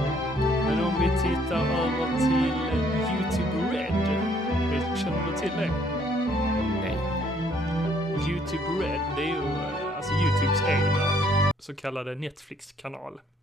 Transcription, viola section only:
0.05 E4
0.36 G4
0.65 E4
0.94 G4
1.24 E4
1.54 C4
1.82 D4
2.11 C4
2.40 D4
2.70 A3
2.99 B3
3.29 A3
3.58 B3
3.89 G3
4.19 B3
4.49 G3
4.79 B3
5.08 D4
5.39 B3
5.69 D4
5.97 B3
6.28 C4
6.59 E4
6.90 C4
7.21 E4
7.52 D4
7.83 G4
8.15 D4
8.46 G4
8.78 D4
9.09 F#4
9.40 D4
9.72 F#4
10.03 B4
11.23 D5

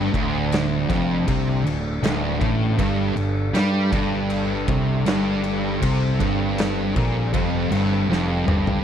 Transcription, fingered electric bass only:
Already playing: G1
0.14 D1
0.90 F1
1.28 C2
1.66 D1
2.03 D1
2.41 A1
2.79 G1
3.16 G1
3.53 G2
3.92 G1
4.68 C2
5.05 G1
5.83 C2
6.20 G1
6.96 A#1
7.35 F1
7.71 G1
8.09 F1
8.48 G1

